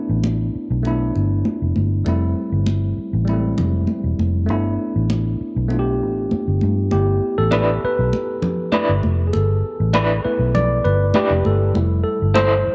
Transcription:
0.00 0.83 A3 medium
0.00 0.84 B3 medium
0.00 0.86 D4 medium
0.00 0.87 E4 medium
0.09 0.49 A1 medium
0.24 high conga medium
0.55 muted fingered electric bass stroke soft
0.70 1.10 B1 medium
0.83 1.97 A3 medium
0.83 1.98 B3 medium
0.83 1.98 D4 medium
0.83 muted conga soft
0.87 1.99 E4 medium
1.16 1.42 G1 medium
1.16 muted conga soft
1.45 high conga medium
1.62 1.75 F1 medium
1.76 2.03 G1 medium
1.76 high conga medium
2.05 2.33 F1 medium
2.05 3.18 G3 medium
2.05 3.19 A3 medium
2.05 3.20 C4 medium
2.05 3.20 E4 medium
2.05 muted conga soft
2.52 2.92 G1 medium
2.66 high conga medium
2.98 muted fingered electric bass stroke soft
3.13 3.53 A1 medium
3.25 4.39 G3 medium
3.25 3.34 G#3 soft
3.25 4.41 C4 medium
3.25 4.41 E4 medium
3.25 muted conga soft
3.33 4.43 A3 medium
3.58 3.85 F1 medium
3.58 low conga medium
3.87 high conga medium
4.04 4.17 E1 medium
4.19 4.49 F1 medium
4.19 high conga medium
4.46 4.76 G1 medium
4.46 5.61 A3 medium
4.46 5.61 B3 medium
4.46 5.62 D4 medium
4.46 5.63 E4 medium
4.46 muted conga soft
4.96 5.35 A1 medium
5.10 high conga medium
5.41 muted fingered electric bass stroke soft
5.56 6.03 B1 medium
5.68 6.82 A3 medium
5.68 6.83 B3 medium
5.68 6.83 D4 medium
5.68 muted conga soft
5.72 5.78 F4 medium
5.79 6.87 G4 medium
6.03 6.28 A1 medium
6.31 muted fingered electric bass stroke soft
6.31 high conga medium
6.48 6.60 G1 medium
6.61 6.89 G2 medium
6.61 high conga medium
6.91 7.19 G1 medium
6.91 9.30 A3 soft
6.91 9.30 B3 soft
6.91 9.30 E4 medium
6.91 7.39 G4 medium
6.91 muted conga soft
7.38 7.78 A1 medium
7.38 7.84 A4 medium
7.51 7.73 D4 medium
7.51 7.73 E4 medium
7.51 7.74 B4 medium
7.51 high conga medium
7.84 8.70 B4 medium
7.84 muted fingered electric bass stroke soft
7.99 8.12 B1 medium
8.13 muted conga soft
8.42 muted conga soft
8.42 low conga medium
8.72 8.94 D4 medium
8.72 8.94 E4 medium
8.72 8.95 B4 medium
8.72 high conga medium
8.89 9.02 G1 medium
9.03 9.31 F1 medium
9.03 high conga medium
9.27 9.34 G#4 medium
9.33 9.61 G1 medium
9.33 10.27 A4 medium
9.33 muted conga soft
9.80 10.20 A1 medium
9.93 10.15 D4 medium
9.93 10.16 E4 medium
9.93 10.16 B4 medium
9.93 high conga medium
10.24 11.11 A3 medium
10.24 11.11 B3 medium
10.24 11.12 E4 medium
10.24 10.56 B4 medium
10.24 muted fingered electric bass stroke soft
10.39 10.79 B1 medium
10.55 10.83 D5 loud
10.55 muted conga soft
10.55 low conga medium
10.84 11.12 G1 medium
10.84 11.16 B4 medium
10.84 muted conga soft
11.14 11.36 D4 medium
11.14 11.36 E4 medium
11.14 11.44 G4 medium
11.14 11.37 B4 medium
11.14 high conga medium
11.30 11.44 F1 medium
11.45 11.73 G1 medium
11.45 11.60 A4 medium
11.45 high conga medium
11.74 12.03 F1 medium
11.74 12.15 G3 medium
11.74 12.16 A3 soft
11.74 12.16 E4 medium
11.74 muted conga soft
12.04 12.33 A4 medium
12.22 12.62 G1 medium
12.34 12.57 E4 medium
12.34 12.57 A4 medium
12.34 12.74 C5 medium
12.34 12.57 C5 medium
12.34 high conga medium
12.67 muted fingered electric bass stroke soft

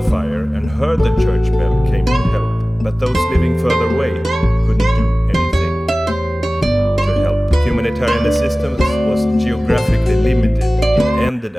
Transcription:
0.07 0.93 D2 medium
0.07 0.60 D3 medium
0.64 1.14 A3 medium
0.98 1.15 A1 medium
0.98 1.52 A4 medium
1.17 2.22 A1 medium
1.17 1.68 A2 medium
1.17 2.24 F#4 medium
1.53 3.16 A4 medium
1.71 2.06 C3 medium
2.06 2.23 B2 medium
2.06 3.02 C#5 medium
2.24 3.11 A1 medium
2.24 2.75 A2 medium
2.80 3.31 A3 medium
3.06 3.14 B4 medium
3.14 3.32 E2 medium
3.14 3.69 A4 medium
3.14 3.66 C5 medium
3.34 4.40 E2 medium
3.34 3.85 E3 medium
3.34 3.90 G4 medium
3.70 4.24 A4 medium
3.70 4.21 C5 medium
3.90 4.40 A3 medium
3.90 4.46 G4 medium
4.25 5.88 A4 medium
4.25 4.75 C#5 loud
4.43 5.29 A1 medium
4.43 4.94 A2 medium
4.80 5.34 C#5 medium
4.98 5.49 A3 medium
5.34 5.51 E2 medium
5.34 5.54 G4 medium
5.34 5.53 C5 medium
5.53 6.58 E2 medium
5.53 6.04 E3 medium
5.53 6.07 G4 medium
5.53 5.86 C#5 loud
5.88 6.60 C#5 medium
5.88 6.08 E5 loud
6.07 6.58 A3 medium
6.07 6.42 G4 medium
6.07 6.44 C5 medium
6.43 6.59 G4 medium
6.43 6.60 C#5 medium
6.61 7.48 G1 medium
6.61 7.12 G3 medium
6.61 6.95 D5 medium
6.98 7.54 D5 medium
7.16 7.67 D4 medium
7.51 7.68 D2 medium
7.51 7.70 F4 medium
7.51 8.03 B4 medium
7.70 8.75 D2 medium
7.70 8.22 D3 medium
7.70 8.78 F4 medium
8.07 8.23 B4 medium
8.07 8.79 D5 loud
8.24 8.75 D4 medium
8.24 8.58 B4 medium
8.60 8.77 B4 medium
8.78 9.65 D2 medium
8.78 9.29 D3 medium
8.78 9.32 A3 medium
8.78 10.97 C4 medium
8.78 9.88 F#4 medium
8.78 9.70 C5 medium
8.78 10.40 D5 medium
9.34 9.85 A3 medium
9.69 9.87 A1 medium
9.69 9.78 A4 medium
9.78 10.23 C5 medium
9.88 10.94 A1 medium
9.88 10.39 A2 medium
9.88 10.06 E4 medium
10.06 10.43 F#4 medium
10.24 10.77 C5 medium
10.43 10.94 A3 medium
10.43 10.61 E4 medium
10.61 10.97 F#4 soft
10.78 10.95 C5 medium
10.78 11.00 D5 loud
10.97 11.29 D2 medium
10.97 11.29 D3 medium
10.97 11.29 A3 medium
10.97 11.29 C4 medium
10.97 11.29 F#4 medium
10.97 11.29 C5 loud

